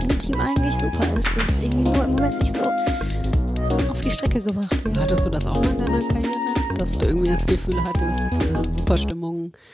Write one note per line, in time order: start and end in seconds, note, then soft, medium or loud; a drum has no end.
0.00 0.20 E1 loud
0.00 closed hi-hat medium
0.10 kick loud
0.10 snare loud
0.10 closed hi-hat medium
0.10 shaker medium
0.24 0.32 E1 medium
0.24 shaker soft
0.33 0.45 B1 medium
0.33 0.42 B5 medium
0.33 cross-stick medium
0.33 closed hi-hat loud
0.47 0.53 B5 medium
0.47 closed hi-hat soft
0.47 shaker medium
0.56 0.89 B1 medium
0.56 1.02 G#5 medium
0.56 kick loud
0.56 closed hi-hat medium
0.56 shaker medium
0.71 shaker soft
0.79 closed hi-hat loud
0.93 1.18 E2 loud
0.93 closed hi-hat soft
0.93 shaker medium
1.02 snare loud
1.02 closed hi-hat medium
1.02 shaker medium
1.16 1.46 E1 loud
1.16 cross-stick medium
1.16 shaker soft
1.26 clap medium
1.26 closed hi-hat loud
1.38 clap loud
1.38 closed hi-hat medium
1.38 shaker medium
1.48 2.05 C#2 loud
1.48 kick loud
1.48 closed hi-hat medium
1.48 crash medium
1.48 shaker medium
1.63 shaker soft
1.72 closed hi-hat loud
1.85 3.32 G#3 medium
1.85 3.32 C4 medium
1.85 3.32 D#4 medium
1.85 3.32 F4 loud
1.85 closed hi-hat medium
1.85 shaker medium
1.95 kick loud
1.95 snare loud
1.95 closed hi-hat medium
1.95 shaker medium
2.09 2.16 C#2 loud
2.09 shaker soft
2.18 2.29 G#1 medium
2.18 2.27 F5 medium
2.18 cross-stick medium
2.18 closed hi-hat loud
2.31 2.38 F5 medium
2.31 closed hi-hat soft
2.31 shaker medium
2.41 2.52 G#1 loud
2.41 kick loud
2.41 closed hi-hat medium
2.41 shaker medium
2.55 3.01 F5 loud
2.55 snare medium
2.55 shaker soft
2.64 closed hi-hat loud
2.78 closed hi-hat soft
2.78 shaker medium
2.87 kick loud
2.87 snare loud
2.87 closed hi-hat medium
2.87 shaker medium
3.01 3.08 G#1 medium
3.01 cross-stick medium
3.01 shaker soft
3.10 3.21 G#1 medium
3.10 closed hi-hat loud
3.24 3.32 G#1 loud
3.24 closed hi-hat medium
3.24 shaker medium
3.33 3.89 B1 loud
3.33 kick loud
3.33 closed hi-hat medium
3.33 shaker medium
3.47 shaker soft
3.56 3.67 D#5 medium
3.56 closed hi-hat loud
3.70 3.79 A#3 medium
3.70 3.79 C#4 medium
3.70 3.79 D#4 medium
3.70 3.79 F#4 loud
3.70 3.76 C#5 medium
3.70 closed hi-hat medium
3.70 shaker medium
3.79 3.88 C#5 medium
3.79 kick loud
3.79 snare loud
3.79 closed hi-hat medium
3.79 shaker medium
3.93 4.01 B1 loud
3.93 shaker soft
4.02 4.14 F#1 medium
4.02 4.11 D#5 medium
4.02 closed hi-hat loud
4.16 4.22 D#5 medium
4.16 closed hi-hat soft
4.16 shaker medium
4.25 4.37 F#1 loud
4.25 kick loud
4.25 closed hi-hat medium
4.25 shaker medium
4.39 shaker soft
4.49 closed hi-hat loud
4.63 closed hi-hat soft
4.63 shaker medium
4.72 kick loud
4.72 snare loud
4.72 closed hi-hat medium
4.72 shaker medium
4.86 4.93 F#1 medium
4.86 cross-stick medium
4.86 shaker soft
4.95 5.06 F#1 medium
4.95 5.23 C#5 loud
4.95 closed hi-hat loud
5.09 5.16 F#1 loud
5.09 closed hi-hat medium
5.09 shaker medium
5.18 5.74 F#1 loud
5.18 kick loud
5.18 closed hi-hat medium
5.18 shaker medium
5.32 shaker soft
5.41 closed hi-hat loud
5.55 6.78 A#3 medium
5.55 6.78 C#4 medium
5.55 6.78 F4 medium
5.55 6.78 G#4 loud
5.55 closed hi-hat medium
5.55 shaker medium
5.64 kick loud
5.64 snare loud
5.64 closed hi-hat medium
5.64 shaker medium
5.77 5.85 F#1 medium
5.77 shaker soft
5.87 5.98 C#2 loud
5.87 5.96 A#5 medium
5.87 cross-stick medium
5.87 closed hi-hat loud
6.01 6.07 A#5 medium
6.01 closed hi-hat soft
6.01 shaker medium
6.10 6.22 C#2 loud
6.10 kick loud
6.10 closed hi-hat medium
6.10 shaker medium
6.24 6.70 A#5 medium
6.24 snare medium
6.24 shaker soft
6.33 closed hi-hat loud
6.47 closed hi-hat soft
6.47 shaker medium
6.56 kick loud
6.56 snare loud
6.56 closed hi-hat medium
6.56 shaker medium
6.70 6.78 F#2 medium
6.70 cross-stick medium
6.70 shaker soft
6.79 6.95 E1 medium
6.79 closed hi-hat loud
6.93 7.01 E2 loud
6.93 closed hi-hat medium
6.93 shaker medium
7.02 7.58 E1 loud
7.02 kick loud
7.02 closed hi-hat medium
7.02 shaker medium
7.16 shaker soft
7.25 7.37 G#5 loud
7.25 closed hi-hat loud
7.39 closed hi-hat medium
7.39 shaker medium
7.48 kick loud
7.48 snare loud
7.48 closed hi-hat medium
7.48 shaker medium
7.62 7.70 E1 loud
7.62 shaker soft
7.72 7.83 B1 loud
7.72 7.81 B5 medium
7.72 closed hi-hat loud
7.86 7.92 B5 medium
7.86 closed hi-hat soft
7.86 shaker medium
7.95 8.28 B1 medium
7.95 8.41 G#5 medium
7.95 kick loud
7.95 closed hi-hat medium
7.95 shaker medium
8.09 shaker soft
8.18 closed hi-hat loud
8.32 8.56 E2 medium
8.32 closed hi-hat soft
8.32 shaker medium
8.41 kick loud
8.41 snare loud
8.41 closed hi-hat medium
8.41 shaker medium
8.55 8.84 E1 loud
8.55 8.60 B3 medium
8.55 8.60 D#4 medium
8.55 8.60 F#4 medium
8.55 8.60 G#4 medium
8.55 cross-stick medium
8.55 shaker soft
8.64 closed hi-hat loud
8.78 closed hi-hat medium
8.78 shaker medium
8.87 9.11 C#2 loud
8.87 kick loud
8.87 closed hi-hat medium
8.87 shaker medium
9.01 shaker soft